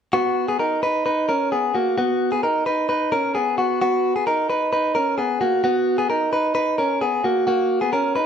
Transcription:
0.13 B3 F#4
0.48 B3 G#4
0.59 D#4 A#4
0.83 D#4 B4
1.06 D#4 B4
1.29 C#4 A#4
1.52 B3 G#4
1.75 A#3 F#4
1.98 B3 F#4
2.32 B3 G#4
2.43 D#4 A#4
2.66 D#4 B4
2.89 D#4 B4
3.12 C#4 A#4
3.35 B3 G#4
3.58 B3 F#4
3.82 B3 F#4
4.16 B3 G#4
4.27 D#4 A#4
4.50 D#4 B4
4.73 D#4 B4
4.95 C#4 A#4
5.18 B3 G#4
5.41 A#3 F#4
5.64 B3 F#4
5.98 B3 G#4
6.10 D#4 A#4
6.33 D#4 B4
6.55 D#4 B4
6.78 C#4 A#4
7.01 B3 G#4
7.24 A#3 F#4
7.47 A#3 F#4
7.81 B3 G#4
7.93 C#4 A#4
8.16 D#4 B4

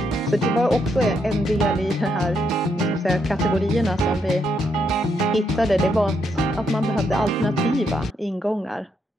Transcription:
Already playing: G4
0.00 A#3 C4
0.11 D#3 A#3 C4, muted clean electric guitar stroke, kick, snare, open hi-hat, high conga, shekere
0.26 C3 D#3, muted clean electric guitar stroke, shekere
0.41 D#3 F3 A#3 C4 G4, closed hi-hat, claves, shekere
0.56 F3, muted fingered electric bass stroke, muted clean electric guitar stroke, closed hi-hat, shekere
0.71 A#1 D#3, muted clean electric guitar stroke, snare, closed hi-hat, high conga, shekere
0.86 kick, snare, closed hi-hat, high conga, shekere
0.96 high conga
1.01 D#3 F3 A#3 C4 G4, kick, closed hi-hat, claves, shekere
1.06 low conga
1.16 C2, muted clean electric guitar stroke, closed hi-hat, low conga, shekere
1.31 D#3, muted clean electric guitar stroke, closed hi-hat, shekere
1.36 low conga
1.45 snare, closed hi-hat, low conga, claves, shekere
1.56 low conga
1.60 F2 D#3 G#3 C4 G#4, kick, closed hi-hat, low conga, shekere
1.75 muted clean electric guitar stroke, kick, closed hi-hat, high conga, shekere
1.90 D3, muted clean electric guitar stroke, snare, closed hi-hat, high conga, claves, shekere
2.05 G#3 C4 G#4, muted fingered electric bass stroke, closed hi-hat, shekere
2.20 D#2 D#3, muted clean electric guitar stroke, closed hi-hat, shekere
2.35 G#3 C4 G#4, snare, closed hi-hat, claves, shekere
2.49 D#3 C4 G#4, muted clean electric guitar stroke, open hi-hat, high conga, shekere
2.64 D#3 F3, muted clean electric guitar stroke, closed hi-hat, low conga, shekere
2.79 D#3 F3 G#3 C4, muted clean electric guitar stroke, closed hi-hat, claves, shekere
2.95 F3, muted fingered electric bass stroke, muted clean electric guitar stroke, shekere
3.09 D#2 D#3, muted clean electric guitar stroke, snare, closed hi-hat, high conga, shekere
3.24 kick, snare, closed hi-hat, shekere
3.39 D#3 F3 G#3 C4 G#4, kick, closed hi-hat, high conga, claves, shekere
3.54 F2, muted clean electric guitar stroke, closed hi-hat, high conga, shekere
3.69 D#3, muted clean electric guitar stroke, open hi-hat, high conga, low conga, shekere
3.84 snare, closed hi-hat, high conga, claves, shekere
3.98 F2 D#3 G#3 C4 G#4, muted clean electric guitar stroke, kick, closed hi-hat, low conga, shekere
4.14 muted clean electric guitar stroke, kick, snare, closed hi-hat, shekere
4.29 D3, muted clean electric guitar stroke, snare, closed hi-hat, high conga, claves, shekere
4.44 G#3 C4 G#4, muted fingered electric bass stroke, closed hi-hat, shekere
4.58 D#2 D#3, muted clean electric guitar stroke, snare, closed hi-hat, shekere
4.74 G#3 C4 G#4, claves, shekere
4.89 G#3 C4 G#4, muted clean electric guitar stroke, kick, open hi-hat, high conga, shekere
5.04 D#3 F3, low conga, shekere
5.19 F3 G#3 C4 G#4, muted clean electric guitar stroke, closed hi-hat, claves, shekere
5.34 G#3, muted fingered electric bass stroke, closed hi-hat, shekere
5.49 D#2 D#3, muted clean electric guitar stroke, snare, closed hi-hat, high conga, shekere
5.64 kick, snare, closed hi-hat, shekere
5.78 D#3 F3 G#3 C4 G#4, kick, snare, closed hi-hat, high conga, claves, shekere
5.93 F2, muted clean electric guitar stroke, closed hi-hat, high conga, shekere
6.08 D#3, muted clean electric guitar stroke, closed hi-hat, high conga, low conga, shekere
6.23 snare, closed hi-hat, claves, shekere
6.38 C2 D#3 A#3 C4 G4, kick, closed hi-hat, low conga, shekere
6.53 muted clean electric guitar stroke, kick, closed hi-hat, shekere
6.67 D3, muted clean electric guitar stroke, snare, closed hi-hat, high conga, claves, shekere
6.82 A#3 C4 G4, muted fingered electric bass stroke, snare, closed hi-hat, shekere
6.97 A#1 D#3, muted clean electric guitar stroke, closed hi-hat, shekere
7.12 A#3 C4 G4, snare, closed hi-hat, claves, shekere
7.27 D#3 A#3 C4 G4, open hi-hat, high conga, shekere
7.42 C3 D#3, muted clean electric guitar stroke, closed hi-hat, low conga, shekere
7.57 D#3 F3 A#3 C4 G4, closed hi-hat, claves, shekere
7.72 F3, muted clean electric guitar stroke, muted fingered electric bass stroke, snare, shekere
7.86 A#1 D#3, muted clean electric guitar stroke, snare, closed hi-hat, high conga, shekere
8.01 kick, snare, closed hi-hat, shekere

